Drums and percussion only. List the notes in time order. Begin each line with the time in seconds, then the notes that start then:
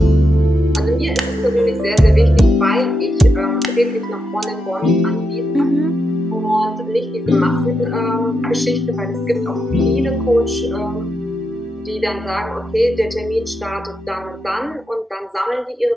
0.75 closed hi-hat
1.16 finger snap, closed hi-hat
1.98 kick, closed hi-hat
2.39 kick, closed hi-hat
3.20 kick, closed hi-hat
3.62 finger snap, closed hi-hat
4.43 closed hi-hat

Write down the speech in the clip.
Also mir ist es persönlich sehr, sehr wichtig, weil ich ähm, wirklich noch One-in-Ones anbiete mhm. und nicht diese Massengeschichte, ähm, weil es gibt auch viele Coach, ähm, die dann sagen, okay, der Termin startet dann und dann und dann sammeln die ihre